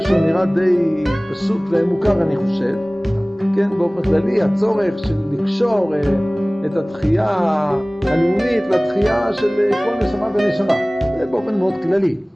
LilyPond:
<<
  \new Staff \with { instrumentName = "Resonator guitar played with a steel bar" } { \time 12/8 \key a \mixolydian \tempo 4. = 60 e''4. cis''4 r2. r8 | r1. | c''8 d''8 dis''8 d''8 c''8 d''4 dis''8 e''2 | }
  \new Staff \with { instrumentName = "Steel-string acoustic guitar" } { \time 12/8 \key a \mixolydian << { <g cis' g'>8 g8 cis'4 g8 g'8 <g cis' g'>8 g8 cis'4 g8 g'8 | <g cis' g'>8 g8 cis'4 g8 g'8 <g cis' g'>8 g8 cis'4 g8 g'8 | <c' fis'>8 c'8 fis'4 c'8 fis'8 <c' fis'>8 c'8 fis'4 c'8 fis'8 | } \\ { a,4 r8 a,4 r8 a,4 r8 a,4 r8 | a,4 r8 a,4 r8 a,4 r8 a,4 r8 | d4 r8 d4 r8 d4 r8 d4 r8 | } >> }
  \new DrumStaff \with { instrumentName = "Drums" } \drummode { \time 12/8 bd4. bd4. bd4. bd4. | bd4. bd4. bd4. bd4. | bd4. bd4. bd4. bd4. | }
>>